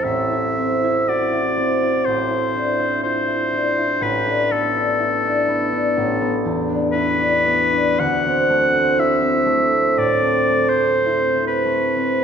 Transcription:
<<
  \new Staff \with { instrumentName = "Oboe" } { \time 4/4 \key a \minor \tempo 4 = 61 e''4 d''4 c''4 c''4 | b'8 a'2 r8 b'4 | fis''4 e''4 \tuplet 3/2 { d''4 c''8~ c''8 b'4 } | }
  \new Staff \with { instrumentName = "Harp" } { \time 4/4 \key a \minor <a,, c' e' a'>16 e'16 c'16 e'16 fis'16 e'16 c'16 e'16 a,,16 e'16 d'16 e'16 f'16 e'16 d'16 e'16 | a,,16 d'16 b16 d'16 e'16 d'16 b16 d'16 a,,16 b16 e,16 d'16 e'16 d'16 b16 d'16 | d,16 c'16 a16 c'16 e'16 c'16 a16 c'16 a,16 c'16 a16 c'16 e'16 c'16 a16 c'16 | }
>>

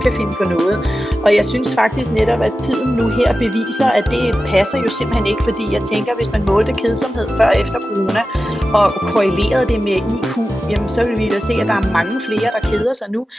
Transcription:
<<
  \new Staff \with { instrumentName = "Analog synth lead" } { \time 4/4 \key d \dorian \tempo 4 = 112 d'''8 d'''4 r2 r8 | r4 e'''8 f'''8 g'''8. g'''8. f'''8 | e'''4 c'''2 r4 | r4. e'''4. c'''4 |
d'''8 d'''4 r2 r8 | r4 e'''4 g'''8. g'''8. f'''8 | }
  \new Staff \with { instrumentName = "Tine electric piano" } { \time 4/4 \key d \dorian << { r1 | r1 | r1 | r1 |
r2 r8 a''8 g''8 d''8 | r1 | } \\ { <c' e' f' a'>8 r16 <c' e' f' a'>16 r16 <c' e' f' b'>16 <d' e' g' a'>4. r4 | <c' e' f' a'>4 r8 <c' e' g' b'>4. r8 <c' e' f' a'>8~ | <c' e' f' a'>8 r16 <c' e' f' a'>16 r16 <c' e' f' g'>16 <d' e' g' a'>4. r4 | <c' e' f' a'>4 r8 <c' e' g' b'>4. r8 <c' e' f' a'>8~ |
<c' e' f' a'>8 r16 <c' e' f' a'>16 r16 <c' e' f' c''>16 <d' e' g' a'>4. r4 | <c' e' f' a'>4 r8 <c' e' g' b'>4. r8 <c' e' f' a'>8 | } >> }
  \new Staff \with { instrumentName = "Analog synth bass" } { \clef bass \time 4/4 \key d \dorian d,8. f,16 r16 d,16 c,8 r8 c,8 c16 r16 c,16 ees,16 | d,8. c,16 r16 d,16 a,,8 a,,8 r8 a,16 r16 d,16 ees,16 | d,8. f,16 r16 d,16 c,8 r8 c,8 c16 r16 c,16 ees,16 | d,8. c,16 r16 d,16 a,,8 a,,8 r8 a,16 r16 d,16 ees,16 |
d,8. f,16 r16 d,16 c,8 r8 c,8 c16 r16 c,16 ees,16 | d,8. c,16 r16 d,16 a,8 a,8 r8 a,16 r16 d,16 ees,16 | }
  \new DrumStaff \with { instrumentName = "Drums" } \drummode { \time 4/4 <hh bd>16 hh16 hh16 hh16 <hc sn>16 hh16 <hh bd>16 hh16 <hh bd>16 hh16 hh16 hh16 <hc sn>16 hh16 hho16 hh16 | <hh bd>16 hh16 hh16 hh16 <hc sn>16 hh16 hh16 hh16 <hh bd>16 hh16 hh16 hh16 <hc sn>16 hh16 <hho bd>16 hh16 | <hh bd>16 hh16 hh16 hh16 <hc sn>16 hh16 <hh bd>16 hh16 <hh bd>16 hh16 hh16 hh16 <hc sn>16 hh16 hh16 <hh bd>16 | <hh bd>16 hh16 hh16 hh16 <hc sn>16 hh16 hh16 hh16 <hh bd>16 hh16 hh16 hh16 <hc sn>16 hh16 <hho bd>16 hh16 |
<hh bd>16 hh16 hh16 hh16 <hc sn>16 hh16 <hh bd>16 hh16 <hh bd>16 hh16 hh16 hh16 <hc sn>16 hh16 hho16 hh16 | <hh bd>16 hh16 hh16 hh16 <hc sn>16 hh16 hh16 hh16 <hh bd>16 hh16 hh16 hh16 <hc sn>16 hh16 <hho bd>16 hh16 | }
>>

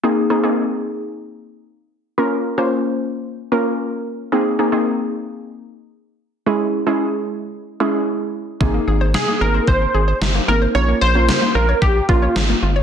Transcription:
<<
  \new Staff \with { instrumentName = "Analog polysynth" } { \time 4/4 \key aes \major \tempo 4 = 112 r1 | r1 | r1 | r1 |
r4 aes'8 bes'8 c''4. bes'8 | des''8 c''4 bes'8 g'8 f'4 r8 | }
  \new Staff \with { instrumentName = "Synth arpeggio sound" } { \time 4/4 \key aes \major r1 | r1 | r1 | r1 |
c16 bes16 aes'16 c''16 c16 bes16 aes'16 c''16 r8 aes'16 c''16 c16 bes16 aes'16 c''16 | des16 bes16 f'16 des''16 des16 bes16 f'16 des''16 r8 f'16 des''16 des16 bes16 f'16 des''16 | }
  \new Staff \with { instrumentName = "Synth pluck" } { \time 4/4 \key aes \major <bes c' ees' aes'>8 <bes c' ees' aes'>16 <bes c' ees' aes'>4.~ <bes c' ees' aes'>16 r4. | <bes des' f' bes'>8. <bes des' f' c''>4. r16 <bes des' f' bes'>4~ <bes des' f' bes'>16 r16 | <bes c' ees' aes'>8 <bes c' ees' aes'>16 <bes c' ees' aes'>4.~ <bes c' ees' aes'>16 r4. | <aes des' fes' aes'>8. <aes des' fes' aes'>4. r16 <aes des' fes' aes'>4~ <aes des' fes' aes'>16 r16 |
<bes c' ees' aes'>4~ <bes c' ees' aes'>16 r16 <bes c' ees' aes'>4.~ <bes c' ees' aes'>16 r16 <bes c' ees' bes'>8 | <bes des' f' bes'>8. <bes des' f' bes'>4. r16 <bes des' f' bes'>4~ <bes des' f' bes'>16 r16 | }
  \new Staff \with { instrumentName = "Analog synth bass" } { \clef bass \time 4/4 \key aes \major r1 | r1 | r1 | r1 |
aes,,8 aes,,8. r16 aes,,8 aes,,8 aes,,8 g,,8 aes,,8 | bes,,8 bes,,8. r16 bes,,8 bes,,8 bes,,8 aes,,8 g,,8 | }
  \new DrumStaff \with { instrumentName = "Drums" } \drummode { \time 4/4 r4 r4 r4 r4 | r4 r4 r4 r4 | r4 r4 r4 r4 | r4 r4 r4 r4 |
bd4 sn4 bd4 sn4 | r4 sn4 bd8 bd8 sn4 | }
>>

